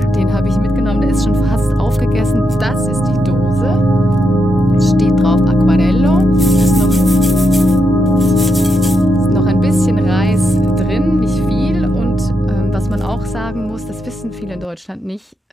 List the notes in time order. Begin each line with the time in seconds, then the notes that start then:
Already playing: G#1 G#2 B2 F#3 C#4 D#4
13.72 G#1 G#2